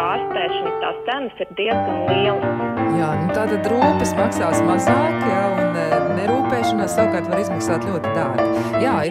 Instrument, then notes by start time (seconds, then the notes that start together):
grand piano
Already playing: D3 A4 F#5
0.13 G4
0.31 F#4
0.49 G4
0.65 A4
1.71 G2 D4 G5
1.89 D#4
2.07 C3 F4
2.24 G4
2.42 A#2 D4
2.59 A#3
2.77 A2 C4
3.12 G2
3.29 D4
3.47 D#4
3.65 C4
3.82 F#2 D4 A5
4.01 D#4
4.17 G2 D4
4.35 D#4
4.52 A2 D4
4.70 C4
4.87 A#2 A#3 D5
5.22 C4
5.58 D4
5.92 F2 F4 D5
6.10 G2
6.27 A2 G5
6.44 A#2
6.62 A2 F5
6.79 F2
6.97 G2 E4 E5
7.33 D5
7.50 A2
7.67 A#2
7.85 G2
8.04 A2 E4 C#5
8.21 A#2
8.38 A2 D5
8.56 A#2
8.73 A2 E5
8.91 G2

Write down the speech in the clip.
ārstēšanu, tās cenas ir diezgan lielas. Jā, nu tā tad rūpes maksās mazāk, ja, un e, nerūpēšanās savukārt var izmaksāt ļoti dārgi. Jā, ir